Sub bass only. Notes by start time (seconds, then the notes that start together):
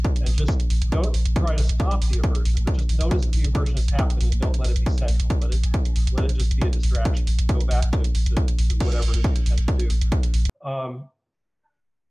0.26 A#1
0.38 A#1
0.70 A#1
0.82 A#1
1.14 A#1
1.25 A#1
1.58 A#1
1.69 A#1
2.02 A#1
2.13 A#1
2.45 A#1
2.57 A#1
2.89 A#1
3.01 A#1
3.33 A#1
3.44 A#1
3.77 A#1
3.88 A#1
4.21 A#1
4.32 A#1
4.64 A#1
4.76 A#1
5.08 A#1
5.20 A#1
5.52 A#1
5.63 A#1
5.96 A#1
6.07 A#1
6.40 A#1
6.51 A#1
6.83 A#1
6.95 A#1
7.27 A#1
7.39 A#1
7.71 A#1
7.82 A#1
8.15 A#1
8.26 A#1
8.59 A#1
8.70 A#1
9.02 A#1
9.14 A#1
9.46 A#1
9.58 A#1
9.90 A#1
10.01 A#1
10.34 A#1
10.45 A#1